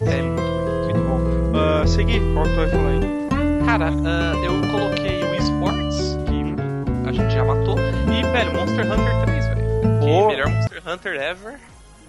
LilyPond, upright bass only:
\new Staff \with { instrumentName = "Upright bass" } { \clef bass \time 12/8 \key d \major \tempo 4. = 68 e,,4. b,,4 e,8 e,,4. e,,8 r8 e,,8 | d,4. a,,4 d8 d,4. d,8 r8 d,8 | a,,4. e,4 a,8 a,,4. a,,8 r8 a,,8 | }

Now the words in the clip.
É Sim. muito bonito. Muito bom. Ah, segui, qual que tu vai falar aí? Cara, ah, eu coloquei o eSports, que Hum. a gente já matou, e, velho, Monster Hunter 3, velho. Que Pô. melhor Monster Hunter ever.